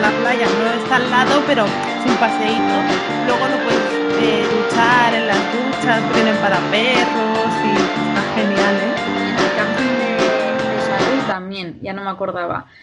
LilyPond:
<<
  \new Staff \with { instrumentName = "Lead electric guitar" } { \time 4/4 \key g \minor \tempo 4 = 148 c''8. bes'8. a'2 r8 | r8 f''8 g''4 g''4 f''4 | d''8. c''8. bes'2 r8 | r8 d''8 f''4 f''4 d''4 |
r8 f''8 a''4 a''4 f''4 | r8 d''4. f''8 f''8 d''8 d''8 | c''2. r4 | }
  \new Staff \with { instrumentName = "Overdriven electric guitar" } { \time 4/4 \key g \minor <f a d'>8 <f a>8 <f a d'>8 <f a>8 <f a>8 <f a>8 <f a d'>8 <f a>8 | <bes d' g'>8 <bes d'>8 <bes d' g'>8 <bes d'>8 <bes d'>8 <bes d'>8 <bes d' g'>8 <bes d'>8 | <bes d' g'>8 <bes d'>8 <bes d' g'>8 <bes d'>8 <bes d'>8 <bes d'>8 <bes d' g'>8 <bes d'>8 | <f a d'>8 <f a>8 <f a d'>8 <f a>8 <f a>8 <f a>8 <f a d'>8 <f a>8 |
<f a d'>8 <f a>8 <f a d'>8 <f a>8 <f a>8 <f a>8 <f a d'>8 <f a>8 | <g bes d'>8 <g bes>8 <g bes d'>8 <g bes>8 <g bes>8 <g bes>8 <g bes d'>8 <g bes>8 | <ees a c'>8 <ees a>8 <ees a c'>8 <ees a>8 <ees a>8 <ees a>8 <ees a c'>8 <ees a>8 | }
  \new Staff \with { instrumentName = "Distorted electric guitar" } { \clef bass \time 4/4 \key g \minor <d f a d'>8 f8 f8 d8 f8 a8 f8 d'8 | g,8 d8 f8 d8 f8 bes8 f8 d'8 | g,8 d8 f8 d8 f8 bes8 f8 d'8 | d8 f8 f8 d8 f8 a8 f8 d'8 |
d8 f8 f8 d8 f8 a8 f8 d'8 | g,8 d8 f8 d8 f8 bes8 f8 d'8 | f,8 c8 ees8 c8 ees8 a8 ees8 ees'8 | }
  \new Staff \with { instrumentName = "Picked electric bass" } { \clef bass \time 4/4 \key g \minor d,8 r4. r16 a,,16 d,16 d,8 r16 d,8 | g,,8 r4. r16 g,8 g,,8 r16 d,8 | g,,8 r4. r16 d,16 g,,16 g,,8 r16 c,8 | d,8 r4. r16 d8 d,8 r16 a,,8 |
d,8 r4. r16 a,,16 d,16 d,8 r16 d,8 | g,,8 r4. r16 g,8 g,,8 r16 g,,8 | f,,8 r4. r16 c,16 f,,16 f,,8 r16 cis,8 | }
  \new DrumStaff \with { instrumentName = "Drums" } \drummode { \time 4/4 <hh bd>8 <hh sn>8 <hh bd sn>8 hh8 <hh bd>8 hh8 <hh bd sn>8 hh8 | <hh bd>8 <hh sn>8 <hh bd sn>8 hh8 <hh bd>8 hh8 <hh bd sn>8 hh8 | <hh bd>8 hh8 <hh bd sn>8 hh8 <bd sn>16 sn8 sn16 bd8 sn16 sn16 | <hh bd>8 hh8 <hh bd sn>8 hh8 <hh bd>8 hh8 <hh bd sn>8 hh8 |
<hh bd>8 hh8 <hh bd sn>8 hh8 <hh bd>8 hh8 <hh bd sn>8 hh8 | <hh bd>8 <hh sn>8 <hh bd sn>8 hh8 <hh bd>8 hh8 <hh bd sn>8 hh8 | <hh bd>8 <hh sn>8 <hh bd sn>8 hh8 <hh bd>8 hh8 <hh bd sn>8 hh8 | }
>>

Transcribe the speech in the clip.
la playa, no está al lado, pero es un paseíto, luego lo puedes eh, duchar en las duchas que tienen para perros y está genial, ¿eh? Y en el camping de, de Salou también, ya no me acordaba.